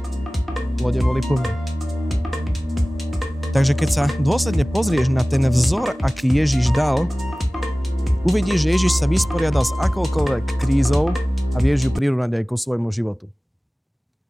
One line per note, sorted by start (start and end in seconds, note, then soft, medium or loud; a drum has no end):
0.00 0.24 C2 loud
0.00 6.26 A#3 medium
0.00 6.26 D#4 medium
0.00 6.25 D5 medium
0.04 cross-stick soft
0.04 shaker medium
0.12 shaker medium
0.26 cross-stick medium
0.34 kick loud
0.34 open hi-hat medium
0.48 1.35 C2 medium
0.48 cross-stick medium
0.56 cross-stick loud
0.56 shaker medium
0.78 open hi-hat medium
0.92 shaker soft
1.00 1.21 C6 medium
1.00 kick loud
1.00 shaker medium
1.23 1.34 A#5 medium
1.23 open hi-hat medium
1.36 1.44 A#1 medium
1.36 1.67 F5 loud
1.36 cross-stick soft
1.36 shaker medium
1.44 3.11 D#2 loud
1.44 cross-stick loud
1.44 shaker medium
1.67 open hi-hat medium
1.81 cross-stick soft
1.81 shaker medium
1.89 shaker medium
2.11 kick loud
2.11 open hi-hat medium
2.25 cross-stick medium
2.33 cross-stick loud
2.33 shaker medium
2.47 kick loud
2.55 open hi-hat medium
2.69 shaker soft
2.77 kick loud
2.77 shaker medium
3.00 open hi-hat medium
3.13 3.21 A#1 medium
3.13 kick medium
3.13 cross-stick soft
3.13 shaker medium
3.21 4.88 D#2 loud
3.21 cross-stick loud
3.21 shaker medium
3.43 cross-stick medium
3.43 open hi-hat medium
3.57 cross-stick soft
3.57 shaker medium
3.65 shaker medium
3.79 cross-stick medium
3.87 kick loud
3.87 open hi-hat medium
4.01 cross-stick medium
4.09 cross-stick loud
4.09 shaker medium
4.32 open hi-hat medium
4.45 shaker soft
4.53 kick loud
4.53 shaker medium
4.75 open hi-hat medium
4.89 4.97 A#1 medium
4.89 cross-stick soft
4.89 shaker medium
4.97 5.65 D#2 loud
4.97 cross-stick loud
4.97 shaker medium
5.19 open hi-hat medium
5.33 cross-stick soft
5.33 shaker medium
5.42 shaker medium
5.64 5.85 G1 medium
5.64 kick loud
5.64 open hi-hat medium
5.77 cross-stick medium
5.86 cross-stick loud
5.86 shaker medium
6.00 kick loud
6.08 open hi-hat medium
6.22 shaker soft
6.29 7.30 C2 loud
6.29 11.99 G3 medium
6.29 9.79 F4 medium
6.29 11.99 A#4 loud
6.29 kick loud
6.29 shaker medium
6.52 6.63 F5 medium
6.52 open hi-hat medium
6.66 6.89 A#5 medium
6.66 kick medium
6.66 cross-stick soft
6.66 shaker medium
6.75 cross-stick loud
6.75 shaker medium
6.97 cross-stick medium
6.97 open hi-hat medium
7.10 cross-stick soft
7.10 shaker medium
7.18 7.42 A#5 medium
7.18 shaker medium
7.33 cross-stick medium
7.40 kick loud
7.40 open hi-hat medium
7.53 8.41 C2 medium
7.53 7.59 C6 medium
7.53 cross-stick medium
7.62 7.71 C6 medium
7.62 cross-stick loud
7.62 shaker medium
7.85 open hi-hat medium
7.98 shaker soft
8.07 kick loud
8.07 shaker medium
8.28 open hi-hat medium
8.42 8.50 A#1 medium
8.42 cross-stick soft
8.42 shaker medium
8.51 10.17 C2 loud
8.51 cross-stick loud
8.51 shaker medium
8.73 8.96 C6 medium
8.73 open hi-hat medium
8.86 cross-stick soft
8.86 shaker medium
8.95 shaker medium
9.16 9.25 C6 medium
9.16 kick loud
9.16 open hi-hat medium
9.30 9.36 C6 medium
9.30 cross-stick medium
9.39 cross-stick loud
9.39 shaker medium
9.52 9.97 C6 medium
9.52 kick loud
9.61 open hi-hat medium
9.74 shaker soft
9.82 11.99 G4 medium
9.82 kick loud
9.82 shaker medium
10.05 open hi-hat medium
10.18 10.26 A#1 medium
10.18 kick medium
10.18 cross-stick soft
10.18 shaker medium
10.27 11.93 C2 loud
10.27 cross-stick loud
10.27 shaker medium
10.49 cross-stick medium
10.49 open hi-hat medium
10.63 cross-stick soft
10.63 shaker medium
10.71 shaker medium
10.85 cross-stick medium
10.93 kick loud
10.93 open hi-hat medium
11.07 cross-stick medium
11.15 cross-stick loud
11.15 shaker medium
11.38 open hi-hat medium
11.51 shaker soft
11.59 kick loud
11.59 shaker medium
11.82 open hi-hat medium
11.95 11.99 A#1 medium
11.95 kick medium
11.95 cross-stick soft
11.95 shaker medium